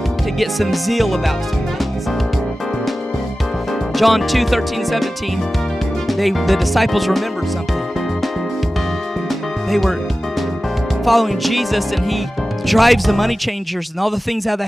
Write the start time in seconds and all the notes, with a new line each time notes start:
Already playing: A#3 D#4 F4 G4 D5 G5 D6
0.05 E2, muted clean electric guitar stroke, kick, closed hi-hat
0.18 F1 D#3 G#3 C4 G4 F5 D#6, kick, closed hi-hat
0.45 D#3 G#3 C4 G4 G#4, closed hi-hat
0.58 F2 D#3 G#3 C4 G4 C5, closed hi-hat
0.72 muted clean electric guitar stroke, snare, clap
0.85 muted clean electric guitar stroke
0.98 A#1 D#3 G#3 C4 G4, open hi-hat
1.12 G#3 D#4 F4 G4 C5, muted clean electric guitar stroke, closed hi-hat
1.26 G#1 A#3 A#4, kick, closed hi-hat
1.39 G#3 G#4, muted clean electric guitar stroke, closed hi-hat
1.52 F1 D#3 G#3 C4 G4, kick, closed hi-hat
1.66 F3 F4, muted clean electric guitar stroke, closed hi-hat
1.79 C2, muted clean electric guitar stroke, snare, clap
1.92 D#3 G#3 C4 G4, closed hi-hat
2.06 A#1 G#3 A#3 C4 D4 G4 G#4 C5 D5 C6, open hi-hat
2.19 muted clean electric guitar stroke, kick, closed hi-hat
2.33 A#1 G#3 C4 D4 G4, kick, closed hi-hat
2.59 G#3 A#3 C4 D4 G4 G#4 C5, closed hi-hat
2.73 A#2 G#3 C4 D4 G4, closed hi-hat
2.86 muted clean electric guitar stroke, snare, clap
3.00 muted clean electric guitar stroke, closed hi-hat
3.13 C2 G#3 C4 D4 G4, open hi-hat
3.27 muted clean electric guitar stroke, closed hi-hat
3.40 A#3 D4 G4 G#4 C5, kick, closed hi-hat
3.53 A#1, muted clean electric guitar stroke
3.66 G#3 A#3 C4 D4 G4 G#4 C5, closed hi-hat
3.80 A#1, muted clean electric guitar stroke, closed hi-hat
3.94 A#3 D4 G4 G#4 C5, snare, clap
4.07 F2 G#3 C4 D4 G4
4.20 D#2 F3 A#3 D4 D#4 F4 G4 A#4 D5 F5 D6, open hi-hat
4.34 D2, muted clean electric guitar stroke, kick, closed hi-hat
4.47 D#2 F3 A#3 D4 G4, kick, closed hi-hat
4.61 closed hi-hat
4.74 F3 G3 A#3 D4 G4, closed hi-hat
4.87 D#3 F3 A#3 C4 D4 G4 C5, closed hi-hat
5.01 muted clean electric guitar stroke, snare, clap
5.14 muted clean electric guitar stroke
5.27 F2 F3 A#3 D4 G4, open hi-hat
5.41 A#3 D#4 F4 G4 D5, muted clean electric guitar stroke, closed hi-hat
5.54 D#2 A#3 A#4, kick, closed hi-hat
5.68 G3 G4, muted clean electric guitar stroke, closed hi-hat
5.81 D2 F3 A#3 D4 G4, kick, closed hi-hat
5.94 F3 F4, muted clean electric guitar stroke, closed hi-hat
6.08 G2, muted clean electric guitar stroke, snare, clap
6.21 muted clean electric guitar stroke, closed hi-hat
6.34 E2 F3 A#3 D4 D#4 F4 G4 A#4 F5, open hi-hat
6.48 A#3 D#4 F4 G4 F5, muted clean electric guitar stroke, kick, closed hi-hat
6.61 F2 G#3 C4 D#4 G#4 C6, kick, closed hi-hat
6.88 G#3 C4 D#4 F4 G#4 D#5, closed hi-hat
7.01 F3 G#3 C4 D#4 G#4, closed hi-hat
7.15 muted clean electric guitar stroke, snare, clap
7.28 muted clean electric guitar stroke, closed hi-hat
7.41 F2 G#3 C4 D#4 G#4, open hi-hat
7.55 muted clean electric guitar stroke, closed hi-hat
7.68 F3 C4 D#4 F4 G#4 D#5, kick, closed hi-hat
7.82 muted clean electric guitar stroke, closed hi-hat
7.95 F3 G#3 C4 D#4 F4 G#4 D#5, closed hi-hat
8.08 F2, muted clean electric guitar stroke, closed hi-hat
8.22 C4 D#4 F4 G#4 D#5, snare, clap
8.35 F3 G#3 C4 D#4 G#4, closed hi-hat
8.49 G#3 C4 D#4 A#4, open hi-hat
8.62 E2, muted clean electric guitar stroke, kick, closed hi-hat
8.75 F2 D#3 G#3 C4 F4 G4 D#5 F5 D#6, kick, crash
8.89 muted clean electric guitar stroke
9.02 muted clean electric guitar stroke, closed hi-hat
9.15 D#3 F3 G#3 C4 G4, closed hi-hat
9.29 D#3 G#3 C4 G4, snare, clap, closed hi-hat
9.42 G#3 F4 G4 D#5, muted clean electric guitar stroke
9.56 G#2, open hi-hat
9.69 D#3 G#3 C4 G4, closed hi-hat
9.83 F2, muted clean electric guitar stroke, kick, closed hi-hat
9.96 D#3 G#3 C4 G4
10.09 D#2, muted clean electric guitar stroke, kick, closed hi-hat
10.23 G#3 F4 G4 D#5, muted clean electric guitar stroke, closed hi-hat
10.36 F2 D#3 G#3 C4 G4, snare, clap, closed hi-hat
10.50 muted clean electric guitar stroke, closed hi-hat
10.63 A#1 G#3 D4 G4 C5 D5 C6, muted clean electric guitar stroke, open hi-hat
10.76 G#3 C4 D4 G4, kick, closed hi-hat
10.90 A#1 G#3 C4 D4 G4, kick, closed hi-hat
11.03 muted clean electric guitar stroke, closed hi-hat
11.17 muted clean electric guitar stroke, closed hi-hat
11.30 A#2 G#3 C4 D4 G4, closed hi-hat
11.44 G#3 C4 D4 G4, snare, clap, closed hi-hat
11.57 G#3 D4 G4 C5, muted clean electric guitar stroke, closed hi-hat
11.71 C2 A#5, muted clean electric guitar stroke, open hi-hat
11.84 G#3 C4 D4 G4 G#5, closed hi-hat
11.97 F5, kick, high tom
12.11 A#1 G#3 C4 D4 G4, high tom
12.24 G5, muted clean electric guitar stroke, mid tom
12.37 A#1 G3 G#3 D4 C5, muted clean electric guitar stroke, mid tom
12.51 G#5, muted clean electric guitar stroke, mid tom
12.64 F2 G#3 C4 D4 G4, mid tom
12.78 D#1, muted clean electric guitar stroke, floor tom
12.91 E1, muted clean electric guitar stroke, floor tom
13.04 F1 D#3 G#3 C4 F4 G4 G#4 D#5 G5, kick, floor tom, open hi-hat